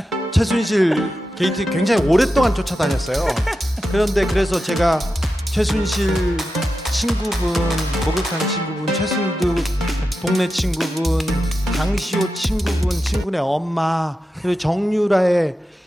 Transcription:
0.12 G3 C4 A4
0.50 G3 C4 A4
0.97 G3 C4 A4
1.43 G3 C4 C5
1.67 G3 C4 C5
1.98 G1 F3 A#3 A4, kick, clap, closed hi-hat, tambourine
2.12 tambourine
2.21 open hi-hat, tambourine
2.36 F3 A#3 A4, tambourine
2.44 kick, clap, tambourine
2.67 open hi-hat, tambourine
2.83 F3 A#3 A#4, closed hi-hat, tambourine
2.91 kick, clap, closed hi-hat, tambourine
3.06 closed hi-hat, tambourine
3.14 G1, open hi-hat, tambourine
3.29 closed hi-hat, tambourine
3.37 kick, clap, tambourine
3.53 closed hi-hat
3.61 C2, open hi-hat, tambourine
3.76 tambourine
3.84 G1 F3 A#3 A4, kick, clap, closed hi-hat, tambourine
4.00 tambourine
4.07 open hi-hat, tambourine
4.23 F3 A#3 A4, tambourine
4.30 kick, clap, tambourine
4.54 open hi-hat, tambourine
4.68 F3 A#3 A4, closed hi-hat, tambourine
4.77 kick, clap, closed hi-hat, tambourine
4.92 closed hi-hat, tambourine
5.00 D1, open hi-hat, tambourine
5.15 D2, closed hi-hat, tambourine
5.23 kick, clap, tambourine
5.39 closed hi-hat
5.47 C2, open hi-hat, tambourine
5.62 tambourine
5.70 C2 E3 D4 A#4, kick, clap, closed hi-hat, tambourine
5.85 tambourine
5.93 clap, open hi-hat, tambourine
6.08 E3 D4 A#4, tambourine
6.16 kick, clap, tambourine
6.39 clap, open hi-hat, tambourine
6.55 E3 D4 C5, closed hi-hat, tambourine
6.63 kick, clap, closed hi-hat, tambourine
6.78 closed hi-hat, tambourine
6.86 C2, clap, open hi-hat, tambourine
7.02 closed hi-hat, tambourine
7.09 kick, clap, tambourine
7.25 closed hi-hat
7.33 A1, clap, open hi-hat, tambourine
7.48 tambourine
7.56 A1 G3 C4 A4, kick, clap, closed hi-hat
7.71 clap, tambourine
7.79 clap, open hi-hat, tambourine
7.94 G3 C4 A4, clap, tambourine
8.02 kick, clap, tambourine
8.18 clap, tambourine
8.26 clap, open hi-hat, tambourine
8.41 G3 C4 A4, clap, closed hi-hat, tambourine
8.88 G3 C4 C5
9.11 G3 C4 C5
9.42 G1 F3 A#3 A4, kick, closed hi-hat, tambourine
9.58 snare, tambourine
9.65 finger snap, open hi-hat, tambourine
9.81 F3 A#3 A4, tambourine
9.89 snare, tambourine
10.12 open hi-hat, tambourine
10.27 F3 A#3 A#4, closed hi-hat, tambourine
10.35 closed hi-hat, tambourine
10.50 closed hi-hat, tambourine
10.58 G1, kick, open hi-hat, tambourine
10.74 closed hi-hat, tambourine
10.81 snare, tambourine
10.97 closed hi-hat
11.05 C2, open hi-hat, tambourine
11.20 finger snap, open hi-hat, tambourine
11.28 G1 F3 A#3 A4, closed hi-hat, tambourine
11.43 tambourine
11.51 finger snap, open hi-hat, tambourine
11.67 F3 A#3 A4, tambourine
11.75 snare, tambourine
11.98 finger snap, open hi-hat, tambourine
12.13 F3 A#3 A4, closed hi-hat, tambourine
12.21 closed hi-hat, tambourine
12.36 closed hi-hat, tambourine
12.44 D1, kick, open hi-hat, tambourine
12.59 D2, closed hi-hat, tambourine
12.67 snare, tambourine
12.83 kick, closed hi-hat
12.91 C2, open hi-hat, tambourine
13.06 finger snap, tambourine
13.14 C2 E3 D4 A#4, kick, closed hi-hat, tambourine

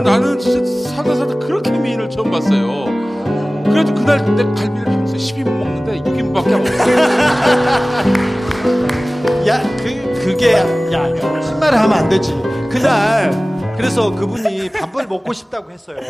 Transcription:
0.04 G3 B3 F#4 A4
0.45 B3 F#4 A4
0.85 D3
1.05 B3 F#4 A4
1.65 C3 A#3 D4 E4
2.24 A#3 D4 E4
2.45 G3
2.86 A#3 D4 E4
3.25 D3 G#3 C#4 F#4
3.65 G#3 C#4 F#4
4.05 A2
4.26 G#3 C#4 F#4
4.85 A2 G3 C4 D4
5.45 C4 F#4 A4
5.65 D3
6.05 C4 F#4 A4
6.45 G3 B3 F#4 A4
6.85 B3 F#4 A4
7.25 D3
7.45 B3 F#4 A4
8.04 G3 B3 F4 A4
8.64 B3 F4 A4
8.84 D3
9.23 B3 F4 A4
9.63 A3 C#4 F#4 B4
10.03 C#4 F#4 B4
10.43 E3
10.63 C#4 F#4 B4
11.22 D#3 C#4 G4 C5
11.83 C#4 G4 C5
12.02 A#2
12.43 C#4 G4 C5
12.83 D3 F#3 C#4 E4
13.22 F#3 C#4 E4
13.62 A2
13.82 F#3 C#4 E4

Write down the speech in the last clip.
나는 진짜 살다 살다 그렇게 미인을 처음 봤어요. 그래도 그날 내 갈비를 평소에 10인분 먹는데 6인분밖에 안 먹었어요. 야, 그 그게 야, 거짓말을 하면 안 되지. 그날 그래서 그분이 밥을 먹고 싶다고 했어요.